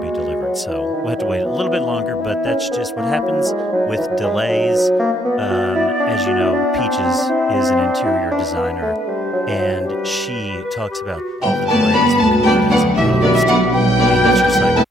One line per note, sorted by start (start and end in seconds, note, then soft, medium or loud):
0.00 0.41 G#3 medium
0.00 0.55 F#4 soft
0.17 0.23 B4 soft
0.43 0.54 F#3 medium
0.43 0.49 B4 soft
0.68 0.96 E3 medium
0.68 1.31 E4 soft
0.94 1.07 D#3 medium
0.94 1.00 B4 soft
1.08 1.13 E3 soft
1.19 1.44 F#3 medium
1.19 1.25 B4 soft
1.44 2.22 E3 medium
1.44 2.08 B3 medium
1.70 1.76 B4 soft
1.95 2.01 B4 soft
2.20 2.84 E4 medium
2.20 2.45 E4 medium
2.46 2.57 C#4 medium
2.46 2.52 A#4 soft
2.71 2.83 B3 medium
2.71 2.77 A#4 soft
2.96 3.22 A#3 medium
2.96 3.60 E4 medium
3.21 3.49 F#3 medium
3.21 3.27 A#4 soft
3.47 3.72 G#3 medium
3.47 3.53 A#4 soft
3.72 3.84 F#3 medium
3.72 4.35 D#4 medium
3.98 4.03 E3 medium
3.98 4.04 B4 medium
4.11 4.17 F#3 medium
4.23 4.35 G#3 medium
4.23 4.29 B4 soft
4.48 4.98 F#3 medium
4.48 5.11 D#4 medium
4.74 4.80 B4 medium
4.99 5.11 A#3 medium
4.99 5.05 B4 medium
5.24 6.73 B3 medium
5.24 5.36 B3 medium
5.24 6.79 D5 medium
5.50 5.62 F#4 medium
5.75 5.87 E4 medium
6.00 6.12 D4 medium
6.27 6.42 F#4 medium
6.41 6.52 E4 medium
6.53 7.03 D4 medium
6.77 8.28 C4 medium
6.77 8.30 C5 medium
7.04 7.16 C4 medium
7.18 7.23 D4 medium
7.29 7.56 E4 medium
7.54 7.82 C4 medium
7.80 8.05 D4 medium
8.05 8.17 E4 medium
8.31 9.83 D4 medium
8.31 8.43 D4 medium
8.31 9.10 B4 soft
8.57 8.68 B3 medium
8.82 8.94 A3 medium
9.07 9.33 G3 medium
9.07 9.85 C5 soft
9.33 9.39 F#3 medium
9.48 9.59 E3 medium
9.59 9.71 F#3 medium
9.85 10.62 G3 medium
9.85 10.58 G4 soft
9.85 11.14 B4 soft
10.64 10.76 B4 soft
10.90 11.02 G4 soft
11.16 11.28 F#4 soft
11.42 12.07 G1 medium
11.42 12.07 G2 medium
11.42 11.51 G3 medium
11.42 12.93 B4 medium
11.42 11.66 G5 medium
11.42 11.51 G5 medium
11.42 11.67 G5 medium
11.67 11.94 A3 medium
11.67 11.78 B3 soft
11.67 11.77 B3 medium
11.67 11.77 D4 medium
11.67 11.77 B4 medium
11.67 11.77 D5 soft
11.67 11.93 A5 medium
11.67 11.95 A5 medium
11.67 11.92 A5 medium
11.93 12.03 B3 medium
11.93 12.20 B3 medium
11.93 12.02 B3 medium
11.93 12.03 D4 medium
11.93 12.02 B4 medium
11.93 12.02 D5 soft
11.93 12.19 B5 medium
11.93 12.21 B5 medium
11.93 12.18 B5 medium
12.18 12.84 D2 medium
12.18 12.46 A3 medium
12.18 12.26 A5 medium
12.18 12.45 A5 medium
12.18 12.44 A5 medium
12.45 12.71 G3 medium
12.45 12.54 B3 medium
12.45 12.55 B3 medium
12.45 12.56 D4 medium
12.45 12.54 B4 medium
12.45 12.54 D5 medium
12.45 12.53 G5 medium
12.45 12.51 G5 medium
12.45 12.70 G5 medium
12.71 12.97 F#3 medium
12.71 12.80 B3 medium
12.71 12.81 B3 medium
12.71 12.81 D4 medium
12.71 12.79 B4 medium
12.71 12.80 D5 medium
12.71 12.79 F#5 medium
12.71 12.77 F#5 medium
12.71 12.96 F#5 medium
12.96 13.61 B1 medium
12.96 13.05 E3 medium
12.96 13.72 G4 medium
12.96 13.04 E5 medium
12.96 13.03 E5 medium
12.96 13.22 E5 medium
13.22 13.36 D3 medium
13.22 13.31 B3 medium
13.22 13.33 B3 medium
13.22 13.32 D4 medium
13.22 13.31 B4 medium
13.22 13.27 D5 medium
13.22 13.35 D5 medium
13.22 13.31 D5 soft
13.34 13.49 E3 medium
13.34 13.40 E5 medium
13.34 13.48 E5 medium
13.48 13.57 F#3 medium
13.48 13.56 B3 medium
13.48 13.58 B3 medium
13.48 13.58 D4 medium
13.48 13.57 B4 medium
13.48 13.57 D5 medium
13.48 13.56 F#5 medium
13.48 13.72 F#5 medium
13.48 13.55 F#5 medium
13.72 14.38 B1 medium
13.72 14.49 G3 medium
13.72 14.85 B4 medium
13.72 14.48 G5 medium
13.72 14.47 G5 medium
13.72 14.49 G5 medium
14.00 14.08 B3 medium
14.00 14.09 B3 medium
14.00 14.10 D4 medium
14.00 14.08 B4 medium
14.00 14.08 D5 medium
14.25 14.34 B3 medium
14.25 14.33 B3 medium
14.25 14.34 D4 medium
14.25 14.33 B4 medium
14.25 14.33 D5 medium
14.50 14.85 E1 medium
14.50 14.85 E2 medium
14.50 14.59 G3 medium
14.50 14.76 G5 medium
14.50 14.75 G5 medium
14.76 14.84 A3 medium
14.76 14.84 B3 medium
14.76 14.85 B3 medium
14.76 14.85 E4 medium
14.76 14.85 B4 medium
14.76 14.85 E5 medium
14.76 14.85 A5 medium
14.76 14.84 A5 medium
14.76 14.82 A5 medium